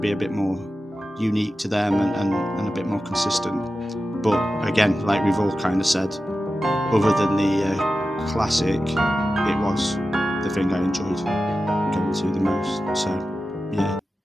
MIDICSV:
0, 0, Header, 1, 2, 480
1, 0, Start_track
1, 0, Tempo, 996678
1, 925, Time_signature, 3, 2, 24, 8
1, 925, Tempo, 829876
1, 1885, Tempo, 795756
1, 2845, Tempo, 769231
1, 5245, Tempo, 755668
1, 7165, Tempo, 819672
1, 7645, Tempo, 906344
1, 8245, End_track
2, 0, Start_track
2, 0, Title_t, "Grand piano"
2, 0, Program_c, 0, 0
2, 0, Control_c, 0, 64, 127
2, 0, Note_on_c, 0, 48, 43
2, 0, Note_on_c, 0, 52, 36
2, 0, Note_on_c, 0, 60, 35
2, 0, Note_on_c, 0, 62, 33
2, 0, Note_on_c, 0, 67, 33
2, 0, Note_on_c, 0, 72, 56
2, 0, Note_on_c, 0, 84, 66
2, 443, Note_on_c, 0, 76, 27
2, 458, Note_off_c, 0, 84, 0
2, 465, Note_on_c, 0, 84, 25
2, 475, Note_on_c, 0, 86, 26
2, 489, Note_on_c, 0, 91, 29
2, 674, Note_off_c, 0, 72, 0
2, 903, Note_off_c, 0, 76, 0
2, 904, Note_off_c, 0, 52, 0
2, 904, Note_off_c, 0, 60, 0
2, 906, Note_off_c, 0, 62, 0
2, 908, Note_off_c, 0, 67, 0
2, 914, Note_off_c, 0, 84, 0
2, 918, Note_on_c, 0, 82, 81
2, 919, Note_off_c, 0, 86, 0
2, 925, Note_off_c, 0, 91, 0
2, 925, Note_on_c, 0, 79, 60
2, 926, Note_on_c, 0, 46, 53
2, 926, Note_on_c, 0, 70, 53
2, 928, Note_on_c, 0, 75, 54
2, 937, Control_c, 0, 64, 0
2, 938, Note_off_c, 0, 48, 0
2, 1033, Control_c, 0, 64, 127
2, 1040, Note_on_c, 0, 58, 31
2, 1153, Note_on_c, 0, 84, 68
2, 1154, Note_off_c, 0, 70, 0
2, 1154, Note_off_c, 0, 79, 0
2, 1155, Note_off_c, 0, 75, 0
2, 1159, Note_on_c, 0, 72, 48
2, 1161, Note_on_c, 0, 53, 36
2, 1161, Note_on_c, 0, 81, 48
2, 1162, Note_on_c, 0, 77, 48
2, 1167, Note_off_c, 0, 82, 0
2, 1240, Note_off_c, 0, 58, 0
2, 1279, Note_on_c, 0, 60, 35
2, 1360, Note_off_c, 0, 53, 0
2, 1395, Note_on_c, 0, 62, 41
2, 1477, Note_off_c, 0, 60, 0
2, 1510, Note_on_c, 0, 70, 40
2, 1593, Note_off_c, 0, 62, 0
2, 1620, Note_off_c, 0, 72, 0
2, 1621, Note_off_c, 0, 77, 0
2, 1621, Note_off_c, 0, 81, 0
2, 1621, Note_on_c, 0, 86, 69
2, 1625, Note_on_c, 0, 82, 58
2, 1626, Note_on_c, 0, 79, 55
2, 1630, Note_on_c, 0, 74, 55
2, 1632, Note_on_c, 0, 65, 42
2, 1640, Note_off_c, 0, 84, 0
2, 1709, Note_off_c, 0, 70, 0
2, 1749, Note_on_c, 0, 70, 38
2, 1829, Note_off_c, 0, 65, 0
2, 1853, Note_off_c, 0, 46, 0
2, 1862, Note_on_c, 0, 46, 45
2, 1876, Note_off_c, 0, 70, 0
2, 1897, Control_c, 0, 64, 0
2, 1986, Note_on_c, 0, 58, 41
2, 2006, Control_c, 0, 64, 127
2, 2102, Note_on_c, 0, 53, 41
2, 2192, Note_off_c, 0, 58, 0
2, 2221, Note_on_c, 0, 60, 43
2, 2309, Note_off_c, 0, 53, 0
2, 2330, Note_off_c, 0, 46, 0
2, 2330, Note_on_c, 0, 87, 92
2, 2332, Note_on_c, 0, 81, 67
2, 2334, Note_off_c, 0, 82, 0
2, 2335, Note_off_c, 0, 79, 0
2, 2337, Note_off_c, 0, 74, 0
2, 2337, Note_on_c, 0, 75, 69
2, 2339, Note_on_c, 0, 46, 57
2, 2340, Note_on_c, 0, 84, 69
2, 2356, Note_off_c, 0, 60, 0
2, 2356, Note_off_c, 0, 86, 0
2, 2381, Control_c, 0, 64, 0
2, 2462, Note_on_c, 0, 51, 36
2, 2485, Control_c, 0, 64, 127
2, 2581, Note_on_c, 0, 55, 43
2, 2666, Note_off_c, 0, 51, 0
2, 2703, Note_on_c, 0, 62, 37
2, 2784, Note_off_c, 0, 55, 0
2, 2802, Note_off_c, 0, 81, 0
2, 2804, Note_off_c, 0, 75, 0
2, 2806, Note_off_c, 0, 84, 0
2, 2814, Note_on_c, 0, 82, 75
2, 2823, Note_on_c, 0, 70, 59
2, 2825, Note_off_c, 0, 87, 0
2, 2825, Note_on_c, 0, 75, 56
2, 2828, Note_on_c, 0, 79, 61
2, 2830, Note_on_c, 0, 67, 44
2, 2906, Note_off_c, 0, 62, 0
2, 2949, Note_on_c, 0, 63, 43
2, 3032, Note_off_c, 0, 67, 0
2, 3065, Note_on_c, 0, 67, 47
2, 3150, Note_off_c, 0, 63, 0
2, 3177, Note_on_c, 0, 63, 40
2, 3266, Note_off_c, 0, 67, 0
2, 3301, Note_on_c, 0, 67, 46
2, 3379, Note_off_c, 0, 63, 0
2, 3422, Note_on_c, 0, 62, 45
2, 3499, Note_off_c, 0, 67, 0
2, 3521, Note_off_c, 0, 70, 0
2, 3522, Note_off_c, 0, 75, 0
2, 3523, Note_off_c, 0, 79, 0
2, 3534, Note_on_c, 0, 55, 51
2, 3541, Note_off_c, 0, 82, 0
2, 3619, Note_off_c, 0, 62, 0
2, 3655, Note_on_c, 0, 51, 48
2, 3736, Note_off_c, 0, 55, 0
2, 3748, Note_on_c, 0, 84, 95
2, 3755, Note_off_c, 0, 46, 0
2, 3755, Note_on_c, 0, 72, 71
2, 3759, Note_on_c, 0, 48, 58
2, 3762, Note_on_c, 0, 77, 76
2, 3765, Note_on_c, 0, 81, 79
2, 3786, Note_off_c, 0, 51, 0
2, 3807, Control_c, 0, 64, 0
2, 3886, Control_c, 0, 64, 127
2, 3896, Note_on_c, 0, 51, 40
2, 3999, Note_on_c, 0, 86, 100
2, 4000, Note_off_c, 0, 72, 0
2, 4003, Note_off_c, 0, 77, 0
2, 4003, Note_on_c, 0, 82, 75
2, 4005, Note_off_c, 0, 81, 0
2, 4006, Note_on_c, 0, 79, 69
2, 4008, Note_on_c, 0, 55, 48
2, 4008, Note_on_c, 0, 74, 72
2, 4015, Note_off_c, 0, 84, 0
2, 4100, Note_off_c, 0, 51, 0
2, 4133, Note_on_c, 0, 62, 44
2, 4215, Note_off_c, 0, 55, 0
2, 4260, Note_on_c, 0, 70, 54
2, 4336, Note_off_c, 0, 62, 0
2, 4369, Note_on_c, 0, 63, 45
2, 4460, Note_off_c, 0, 70, 0
2, 4474, Note_off_c, 0, 82, 0
2, 4476, Note_off_c, 0, 74, 0
2, 4476, Note_off_c, 0, 79, 0
2, 4477, Note_on_c, 0, 87, 96
2, 4485, Note_on_c, 0, 75, 70
2, 4488, Note_on_c, 0, 84, 73
2, 4490, Note_on_c, 0, 81, 66
2, 4497, Note_off_c, 0, 86, 0
2, 4497, Note_on_c, 0, 67, 53
2, 4575, Note_off_c, 0, 63, 0
2, 4611, Note_on_c, 0, 63, 51
2, 4701, Note_off_c, 0, 67, 0
2, 4716, Note_off_c, 0, 48, 0
2, 4721, Note_on_c, 0, 39, 57
2, 4747, Note_off_c, 0, 63, 0
2, 4770, Control_c, 0, 64, 0
2, 4849, Note_on_c, 0, 46, 52
2, 4867, Control_c, 0, 64, 127
2, 4973, Note_on_c, 0, 51, 48
2, 5060, Note_off_c, 0, 46, 0
2, 5112, Note_on_c, 0, 55, 47
2, 5182, Note_off_c, 0, 51, 0
2, 5204, Note_off_c, 0, 75, 0
2, 5205, Note_off_c, 0, 84, 0
2, 5206, Note_off_c, 0, 81, 0
2, 5210, Note_off_c, 0, 39, 0
2, 5213, Note_on_c, 0, 89, 107
2, 5220, Note_on_c, 0, 37, 64
2, 5220, Note_on_c, 0, 77, 84
2, 5225, Note_off_c, 0, 87, 0
2, 5225, Note_on_c, 0, 82, 77
2, 5226, Note_on_c, 0, 85, 78
2, 5238, Note_off_c, 0, 55, 0
2, 5254, Control_c, 0, 64, 0
2, 5334, Control_c, 0, 64, 127
2, 5349, Note_on_c, 0, 44, 42
2, 5454, Note_off_c, 0, 77, 0
2, 5457, Note_off_c, 0, 82, 0
2, 5457, Note_off_c, 0, 85, 0
2, 5463, Note_on_c, 0, 91, 90
2, 5468, Note_off_c, 0, 89, 0
2, 5472, Note_on_c, 0, 87, 71
2, 5476, Note_on_c, 0, 79, 72
2, 5476, Note_on_c, 0, 84, 76
2, 5477, Note_on_c, 0, 53, 47
2, 5547, Note_off_c, 0, 44, 0
2, 5607, Note_on_c, 0, 56, 46
2, 5669, Note_off_c, 0, 53, 0
2, 5730, Note_on_c, 0, 60, 52
2, 5793, Note_off_c, 0, 56, 0
2, 5851, Note_on_c, 0, 65, 46
2, 5915, Note_off_c, 0, 60, 0
2, 5927, Note_off_c, 0, 87, 0
2, 5929, Note_off_c, 0, 79, 0
2, 5929, Note_off_c, 0, 84, 0
2, 5948, Note_off_c, 0, 91, 0
2, 5953, Note_on_c, 0, 92, 92
2, 5959, Note_on_c, 0, 89, 78
2, 5961, Note_on_c, 0, 80, 67
2, 5963, Note_on_c, 0, 60, 53
2, 5964, Note_on_c, 0, 85, 72
2, 6038, Note_off_c, 0, 65, 0
2, 6086, Note_on_c, 0, 68, 47
2, 6156, Note_off_c, 0, 60, 0
2, 6207, Note_on_c, 0, 65, 45
2, 6279, Note_off_c, 0, 68, 0
2, 6328, Note_on_c, 0, 60, 50
2, 6399, Note_off_c, 0, 65, 0
2, 6462, Note_on_c, 0, 56, 45
2, 6517, Note_off_c, 0, 60, 0
2, 6569, Note_on_c, 0, 53, 47
2, 6642, Note_off_c, 0, 56, 0
2, 6643, Note_off_c, 0, 37, 0
2, 6656, Note_off_c, 0, 80, 0
2, 6656, Note_off_c, 0, 89, 0
2, 6658, Note_off_c, 0, 85, 0
2, 6668, Note_on_c, 0, 80, 89
2, 6673, Note_on_c, 0, 77, 61
2, 6675, Note_on_c, 0, 68, 71
2, 6678, Note_off_c, 0, 92, 0
2, 6679, Note_on_c, 0, 74, 67
2, 6683, Note_on_c, 0, 44, 61
2, 6684, Note_off_c, 0, 53, 0
2, 6690, Control_c, 0, 64, 0
2, 6787, Control_c, 0, 64, 127
2, 6813, Note_on_c, 0, 51, 37
2, 6899, Note_off_c, 0, 77, 0
2, 6900, Note_off_c, 0, 68, 0
2, 6902, Note_off_c, 0, 74, 0
2, 6914, Note_off_c, 0, 80, 0
2, 6930, Note_on_c, 0, 82, 80
2, 6933, Note_on_c, 0, 78, 54
2, 6934, Note_on_c, 0, 75, 66
2, 6936, Note_on_c, 0, 56, 42
2, 6937, Note_on_c, 0, 70, 62
2, 6999, Note_off_c, 0, 51, 0
2, 7054, Note_on_c, 0, 60, 41
2, 7124, Note_off_c, 0, 56, 0
2, 7181, Note_on_c, 0, 66, 47
2, 7241, Note_off_c, 0, 60, 0
2, 7289, Note_on_c, 0, 63, 40
2, 7361, Note_off_c, 0, 66, 0
2, 7384, Note_off_c, 0, 78, 0
2, 7385, Note_off_c, 0, 75, 0
2, 7386, Note_off_c, 0, 70, 0
2, 7405, Note_on_c, 0, 84, 72
2, 7406, Note_off_c, 0, 82, 0
2, 7408, Note_on_c, 0, 72, 53
2, 7410, Note_on_c, 0, 77, 55
2, 7411, Note_on_c, 0, 80, 61
2, 7414, Note_on_c, 0, 66, 41
2, 7477, Note_off_c, 0, 63, 0
2, 7534, Note_on_c, 0, 60, 40
2, 7603, Note_off_c, 0, 66, 0
2, 7633, Note_off_c, 0, 72, 0
2, 7634, Note_off_c, 0, 77, 0
2, 7634, Note_off_c, 0, 80, 0
2, 7647, Note_on_c, 0, 82, 68
2, 7648, Note_off_c, 0, 84, 0
2, 7655, Note_on_c, 0, 75, 51
2, 7656, Note_on_c, 0, 78, 46
2, 7657, Note_on_c, 0, 70, 54
2, 7661, Note_on_c, 0, 66, 41
2, 7719, Note_off_c, 0, 60, 0
2, 7767, Note_on_c, 0, 60, 40
2, 7837, Note_off_c, 0, 66, 0
2, 7894, Note_on_c, 0, 56, 39
2, 7951, Note_off_c, 0, 60, 0
2, 8007, Note_on_c, 0, 51, 36
2, 8078, Note_off_c, 0, 56, 0
2, 8100, Note_off_c, 0, 44, 0
2, 8103, Note_off_c, 0, 75, 0
2, 8104, Note_off_c, 0, 70, 0
2, 8104, Note_off_c, 0, 78, 0
2, 8120, Note_off_c, 0, 82, 0
2, 8126, Note_off_c, 0, 51, 0
2, 8130, Control_c, 0, 64, 0
2, 8132, Note_on_c, 0, 81, 70
2, 8133, Note_on_c, 0, 74, 56
2, 8133, Note_on_c, 0, 77, 48
2, 8134, Note_on_c, 0, 69, 56
2, 8136, Note_on_c, 0, 43, 51
2, 8234, Control_c, 0, 64, 127
2, 8245, Note_off_c, 0, 43, 0
2, 8245, Note_off_c, 0, 69, 0
2, 8245, Note_off_c, 0, 74, 0
2, 8245, Note_off_c, 0, 77, 0
2, 8245, Note_off_c, 0, 81, 0
2, 8245, End_track
0, 0, End_of_file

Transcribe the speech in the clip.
be a bit more unique to them and and, and a bit more consistent. But again, like we've all kind of said, other than the uh, classic, it was the thing I enjoyed going to the most. So yeah.